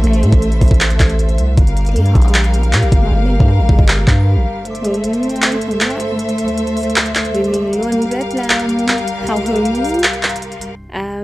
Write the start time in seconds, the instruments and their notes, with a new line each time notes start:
Already playing: string section A3 A4 C5 E5
0.04 808-style bass A1, closed hi-hat
0.13 closed hi-hat
0.23 808-style bass A2, closed hi-hat
0.33 808-style bass A1, kick, closed hi-hat
0.42 closed hi-hat
0.52 closed hi-hat
0.61 808-style bass A1, kick, closed hi-hat, open hi-hat
0.68 808-style bass A1, kick, closed hi-hat
0.74 closed hi-hat
0.81 clap, closed hi-hat
0.90 closed hi-hat
1.00 808-style bass A1, kick, clap, closed hi-hat
1.09 closed hi-hat
1.19 closed hi-hat
1.29 closed hi-hat
1.38 808-style bass C2, closed hi-hat
1.58 808-style bass G1, string section G3 G4 A#4 F5, kick, closed hi-hat
1.67 closed hi-hat
1.77 closed hi-hat
1.86 closed hi-hat
1.96 808-style bass G2, closed hi-hat
2.06 closed hi-hat
2.15 808-style bass A#1, kick, closed hi-hat
2.22 closed hi-hat
2.28 closed hi-hat
2.34 clap, closed hi-hat
2.44 closed hi-hat
2.54 closed hi-hat
2.63 closed hi-hat
2.73 808-style bass A#2, clap, closed hi-hat
2.83 808-style bass A#1, closed hi-hat
2.92 808-style bass G1, kick, closed hi-hat
3.11 808-style bass G1
3.40 808-style bass G2, kick
3.60 808-style bass A1
3.69 808-style bass G1, kick
3.79 808-style bass G1, kick
3.88 clap
4.08 808-style bass G2, kick, clap
4.36 808-style bass A#1
4.65 string section A3 A4 C5 E5, closed hi-hat
4.75 closed hi-hat
4.84 closed hi-hat
4.94 closed hi-hat
5.04 closed hi-hat
5.13 closed hi-hat
5.23 closed hi-hat
5.29 closed hi-hat
5.36 closed hi-hat
5.42 clap, closed hi-hat
5.52 closed hi-hat
5.61 closed hi-hat
5.71 closed hi-hat
5.81 clap, closed hi-hat
5.90 closed hi-hat
6.00 closed hi-hat
6.19 closed hi-hat
6.29 closed hi-hat
6.38 closed hi-hat
6.48 closed hi-hat
6.58 closed hi-hat
6.67 closed hi-hat
6.77 closed hi-hat, open hi-hat
6.83 closed hi-hat
6.90 closed hi-hat
6.96 clap, closed hi-hat
7.06 closed hi-hat
7.15 clap, closed hi-hat
7.25 closed hi-hat
7.34 closed hi-hat
7.44 closed hi-hat
7.54 closed hi-hat
7.73 string section G3 G4 A#4 F5, closed hi-hat
7.83 closed hi-hat
7.92 closed hi-hat
8.02 closed hi-hat
8.11 closed hi-hat
8.21 closed hi-hat
8.31 closed hi-hat
8.37 closed hi-hat
8.43 closed hi-hat
8.50 clap, closed hi-hat
8.59 closed hi-hat
8.69 closed hi-hat
8.79 closed hi-hat
8.88 clap, closed hi-hat
8.98 closed hi-hat
9.08 closed hi-hat
9.27 closed hi-hat
9.36 closed hi-hat
9.46 closed hi-hat
9.56 closed hi-hat
9.65 closed hi-hat
9.75 closed hi-hat
9.84 closed hi-hat, open hi-hat
9.89 closed hi-hat
9.94 closed hi-hat
9.99 closed hi-hat
10.04 clap, closed hi-hat
10.13 closed hi-hat
10.23 clap, closed hi-hat
10.29 closed hi-hat
10.36 closed hi-hat
10.42 closed hi-hat
10.52 closed hi-hat
10.61 closed hi-hat